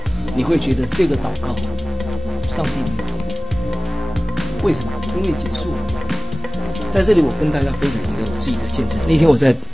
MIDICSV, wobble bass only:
0, 0, Header, 1, 2, 480
1, 0, Start_track
1, 0, Key_signature, -5, "minor"
1, 0, Tempo, 431655
1, 68, Time_signature, 4, 2, 24, 8
1, 10387, End_track
2, 0, Start_track
2, 0, Title_t, "Wobble bass"
2, 0, Program_c, 0, 39
2, 66, Note_on_c, 0, 34, 100
2, 1067, Note_off_c, 0, 34, 0
2, 1067, Note_on_c, 0, 33, 100
2, 1356, Note_off_c, 0, 33, 0
2, 1356, Note_on_c, 0, 32, 100
2, 1490, Note_off_c, 0, 32, 0
2, 1508, Note_on_c, 0, 37, 94
2, 2931, Note_off_c, 0, 37, 0
2, 2948, Note_on_c, 0, 34, 96
2, 3651, Note_off_c, 0, 34, 0
2, 3906, Note_on_c, 0, 34, 95
2, 5330, Note_off_c, 0, 34, 0
2, 5349, Note_on_c, 0, 37, 96
2, 6771, Note_off_c, 0, 37, 0
2, 7268, Note_on_c, 0, 34, 93
2, 7731, Note_off_c, 0, 34, 0
2, 7746, Note_on_c, 0, 34, 99
2, 9170, Note_off_c, 0, 34, 0
2, 9187, Note_on_c, 0, 37, 96
2, 10387, Note_off_c, 0, 37, 0
2, 10387, End_track
0, 0, End_of_file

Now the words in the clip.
你会觉得这个祷告上帝没有听。为什么？因为结束。在这里，我跟大家分享一个我自己的见证。那天我在